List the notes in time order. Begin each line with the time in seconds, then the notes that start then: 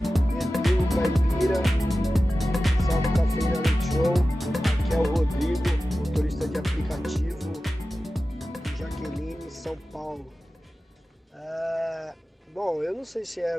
Already playing: F#3 D4
0.04 D5, closed hi-hat, high conga, cabasa
0.15 B3 C#4 E4, kick, closed hi-hat, high conga, low conga, cabasa
0.29 B3, cabasa
0.40 open hi-hat, low conga, cabasa
0.54 cross-stick, closed hi-hat, high conga, cabasa
0.66 kick, clap, closed hi-hat, cabasa
0.79 G#3, kick, high conga, cabasa
0.90 C#2 C#4, open hi-hat, low conga, cabasa
1.04 E4, cross-stick, closed hi-hat, high conga, cabasa
1.15 kick, closed hi-hat, low conga, cabasa
1.29 C#2 G#4, high conga, cabasa
1.41 C#4, open hi-hat, cabasa
1.55 closed hi-hat, cabasa
1.66 E4, kick, clap, cabasa
1.80 G#3, cabasa
1.90 F#1, open hi-hat, high conga, cabasa
2.04 C#5, closed hi-hat, cabasa
2.15 E3 F#3 A3 F#4, kick, closed hi-hat, high conga, low conga, cabasa
2.29 E3, cabasa
2.40 open hi-hat, low conga, cabasa
2.54 cross-stick, closed hi-hat, high conga, cabasa
2.66 kick, clap, closed hi-hat, cabasa
2.79 C#3, kick, high conga, cabasa
2.90 F#1 F#3, open hi-hat, low conga, cabasa
3.04 A3, cross-stick, closed hi-hat, high conga, cabasa
3.15 kick, closed hi-hat, cabasa
3.30 C#4, cabasa
3.41 B1 F#3, open hi-hat, cabasa
3.55 closed hi-hat, cabasa
3.66 A3, kick, clap, cabasa
3.80 C#3, high conga, cabasa
3.91 C#2, open hi-hat, cabasa
4.04 F#4, closed hi-hat, high conga, cabasa
4.16 B3 D4, kick, closed hi-hat, high conga, low conga, cabasa
4.29 A3, cabasa
4.41 open hi-hat, low conga, cabasa
4.54 cross-stick, closed hi-hat, high conga, cabasa
4.66 kick, clap, closed hi-hat, cabasa
4.79 F#3, kick, high conga, cabasa
4.90 B1 B3, open hi-hat, low conga, cabasa
5.04 D4, cross-stick, closed hi-hat, high conga, cabasa
5.16 kick, closed hi-hat, low conga, cabasa
5.29 B1 F#4, high conga, cabasa
5.41 B3, open hi-hat, cabasa
5.55 closed hi-hat, cabasa
5.66 D4, kick, clap, cabasa
5.79 F#3, cabasa
5.91 D2, open hi-hat, high conga, cabasa
6.04 B4, closed hi-hat, cabasa
6.15 F#3 D4, kick, closed hi-hat, high conga, low conga, cabasa
6.29 C#4, cabasa
6.40 open hi-hat, low conga, cabasa
6.54 cross-stick, closed hi-hat, high conga, cabasa
6.66 kick, clap, closed hi-hat, cabasa
6.79 A3, kick, high conga, cabasa
6.91 D2 D4, open hi-hat, low conga, cabasa
7.05 F#4, cross-stick, closed hi-hat, high conga, cabasa
7.16 kick, closed hi-hat, cabasa
7.30 A4, cabasa
7.41 F#2 D4, open hi-hat, cabasa
7.55 closed hi-hat, cabasa
7.66 F#4, kick, clap, cabasa
7.80 A3, high conga, cabasa
7.91 A1, open hi-hat, cabasa
8.04 D5, closed hi-hat, high conga, cabasa
8.16 B3 C#4 E4, kick, closed hi-hat, high conga, low conga, cabasa
8.30 B3, cabasa
8.41 open hi-hat, low conga, cabasa
8.55 cross-stick, closed hi-hat, high conga, cabasa
8.66 kick, clap, closed hi-hat, cabasa
8.80 G#3, kick, high conga, cabasa
8.91 C#2 C#4, open hi-hat, low conga, cabasa
9.04 E4, cross-stick, closed hi-hat, high conga, cabasa
9.16 kick, closed hi-hat, low conga, cabasa
9.29 C#2 G#4, high conga, cabasa
9.41 C#4, open hi-hat, cabasa
9.55 closed hi-hat, cabasa
9.66 E4, kick, clap, cabasa
9.80 G#3, cabasa
9.90 F#1, open hi-hat, high conga, cabasa
10.05 C#5, closed hi-hat, cabasa
10.15 E3 F#3 A3 F#4, kick, closed hi-hat, high conga, low conga, cabasa
10.30 E3, cabasa
10.41 open hi-hat, low conga, cabasa
10.55 cross-stick, closed hi-hat, high conga, cabasa
10.66 kick, clap, closed hi-hat, cabasa
10.79 C#3, kick, high conga, cabasa
10.90 F#1 F#3, open hi-hat, low conga, cabasa
11.05 A3, cross-stick, closed hi-hat, high conga, cabasa
11.16 kick, closed hi-hat, cabasa
11.30 C#4, cabasa
11.40 F#1 C#4, open hi-hat, cabasa
11.54 C#2 E4, closed hi-hat, cabasa
11.65 E4, kick, clap, cabasa
11.80 C#3, high conga, cabasa
11.90 C#2, open hi-hat, cabasa
12.05 F#3, closed hi-hat, high conga, cabasa